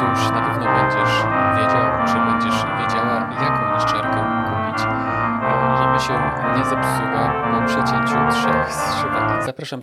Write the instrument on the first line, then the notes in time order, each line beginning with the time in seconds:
pipe organ
Already playing: G1 G2 C4 D5
0.13 A1 A2
0.31 A#1 A#2
0.64 C2 C3 D#4 C5
0.97 A#1 A#2 D4
1.13 A1 A2
1.30 G1 G2 C4 D#5
1.63 F1 F2
1.79 D#1 D#2
1.97 G1 G2 A#3 D5
2.14 A#1 A#2
2.47 A1 A2
2.64 G1 G2 D4
2.99 A#3
3.34 C2 C3 C4 D#5
3.69 A#1 A#2 D#4
3.84 D4
4.02 A1 A2 C4 G5
4.20 A#3
4.36 G1 G2
4.54 A3
4.72 A1 A2 D4 F5
4.88 C4
5.05 A#1 A#2 D#5
5.22 A#3
5.40 C2 C3 A3 C5
5.57 A#3
5.75 C4
6.07 D2 D3 D4 D5
6.41 A#1 A#2 C4 D#5
6.58 D5
6.75 C2 C3 C5
6.92 A#4
7.10 D2 D3
7.27 A4
7.41 A#1 A#2 A#3 D5
7.59 C5
7.75 C2 C3
7.92 A#4
8.09 D2 D3 A4
8.26 A#4
8.41 D#2 D#3 C5
8.77 G1 G2 D4 D5
9.11 A1 A2 F5
9.29 D#5